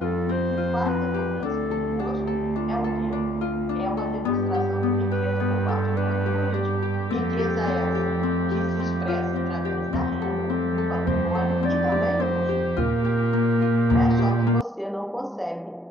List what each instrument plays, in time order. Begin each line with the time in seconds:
Already playing: cello F2, harp C4 G4 A4
0.00 harp F4, clarinet A4
0.29 harp C4, clarinet C5
0.57 harp F4
0.86 harp C4, clarinet B4
1.14 harp G4
1.43 cello D2, harp D4, clarinet A4
1.71 harp A4
1.99 harp D4, clarinet G4
2.27 harp A4
2.56 harp D4, clarinet F4
2.84 harp A4
3.13 harp D4
3.41 harp F4
3.69 harp D4
3.97 harp A4
4.25 cello G2, woodwind section D3 B3 G4, harp B3, clarinet G4
4.54 harp G4
4.83 harp B3
5.11 harp G4, clarinet B4
5.40 harp B3
5.68 harp G4, clarinet A4
5.97 harp D4, clarinet B4
6.26 harp G4
6.54 harp D4, clarinet G4
6.82 harp G4
7.09 cello F2, woodwind section F3 A3, harp C4, clarinet A4
7.39 harp G4
7.67 harp C4
7.95 harp G4
8.23 harp C4
8.51 harp G4
8.80 harp C4
9.08 harp F4
9.36 harp C4
9.65 harp G4
9.93 cello F2, woodwind section F3 A3 G4, harp C4, frame drum
10.22 clarinet G4, harp A4
10.50 harp C4, clarinet A4
10.78 harp A4
11.07 harp C4, clarinet C5, frame drum
11.35 harp A4
11.63 harp C4, clarinet D5
11.92 harp G4, frame drum
12.20 harp C4, clarinet C5
12.49 harp G4, frame drum
12.77 cello A#2, woodwind section C#3 A#3, harp F4, clarinet A#4, frame drum
13.05 harp G4
13.33 harp A#3
13.62 harp F4
13.90 harp A#3, frame drum
14.18 harp G4
14.47 harp A#3